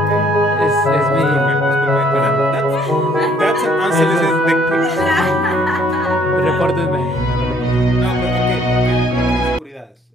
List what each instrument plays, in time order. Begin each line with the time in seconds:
Already playing: harp G#2 G#3 G#4 B4, oboe G#5
0.00 harp D#3
0.06 flute section B5
0.11 bassoon G#3, clarinet G#4
0.17 harp G#3
0.32 bassoon G#3, harp G#4, clarinet G#4, flute section B5
0.51 harp B4
0.58 bassoon G#3, clarinet G#4, flute section B5
0.68 harp G#4
0.82 harp C#3, bassoon C#3, clarinet G#4, oboe E5, flute section B5
1.02 harp C#4
1.08 bassoon C#3, clarinet G#4, flute section B5
1.18 harp G#3
1.23 oboe F#5
1.33 bassoon C#3, clarinet G#4, harp G#4, flute section B5
1.53 harp B4
1.60 bassoon C#3, clarinet G#4, oboe F#5, flute section B5
1.70 harp G#4
1.86 harp C#3, bassoon C#3, clarinet G#4, oboe E5, flute section B5
2.04 harp C#4
2.12 bassoon C#3, clarinet G#4, flute section B5
2.21 harp G#3
2.37 bassoon C#3, clarinet G#4, harp G#4, flute section B5
2.55 harp B4
2.62 bassoon C#3, clarinet G#4, flute section B5
2.72 harp G#4
2.86 bassoon D#3, harp D#3, clarinet F#4, flute section B5
3.06 harp D#4
3.13 bassoon D#3, oboe E4, clarinet F#4, flute section B5
3.23 harp B3
3.39 bassoon D#3, harp F#4, clarinet F#4, oboe G#4, flute section B5
3.57 harp B4
3.65 bassoon D#3, clarinet F#4, oboe F#4, flute section B5
3.74 harp F#4
3.90 bassoon E3, harp E3, clarinet E4, oboe G4, flute section B5
4.09 harp B3
4.17 bassoon E3, clarinet E4, flute section B5
4.27 harp E4, oboe B4
4.44 bassoon E3, clarinet E4, harp B4, flute section B5
4.63 harp E4
4.70 bassoon E3, clarinet E4, oboe G4, flute section B5
4.81 harp B4
4.97 harp F#2, bassoon F#3, clarinet D#4, oboe G4, flute section B5
5.17 harp F#3
5.25 bassoon F#3, clarinet D#4, flute section B5
5.34 harp B3
5.52 bassoon F#3, harp D#4, clarinet D#4, oboe F#4, flute section B5
5.71 harp B4
5.79 bassoon F#3, clarinet D#4, flute section B5
5.89 harp D#4
6.05 harp F#2, bassoon F#3, clarinet F#4, flute section A#5
6.25 harp C#3
6.32 bassoon F#3, clarinet F#4, flute section A#5
6.41 harp A#3
6.59 bassoon F#3, harp C#4, clarinet F#4, flute section A#5
6.77 harp C#5
6.86 bassoon F#3, clarinet F#4, flute section A#5
6.95 harp C#4
7.11 double bass section B1, harp B2, cello section B2, violin section B4
7.37 harp B3, viola section D#4 F#4
7.62 double bass section B1, cello section B2, harp B4, violin section D#5
7.87 viola section D#4 F#4, harp D#4
8.03 violin section G#5
8.12 double bass section B1, cello section B2, harp F#3, violin section D#5 F#5
8.36 harp B3, viola section D#4 F#4
8.61 double bass section B1, cello section B2, harp B4
8.86 harp D#4, viola section D#4 F#4, violin section G#5
9.11 double bass section B1, harp B2, cello section B2, viola section C#4 E4, violin section C#5 G#5
9.36 harp G#3, viola section C#4 E4, violin section B4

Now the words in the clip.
Güey, no mames. Es- es No, mi- Disculpen, disculpen. Perdón. That- that's, that's an unsolicited es- dick pic. Repórtenme, me van a reportar. No, pero ok, ¿por qué, ¿por qué inseguridades?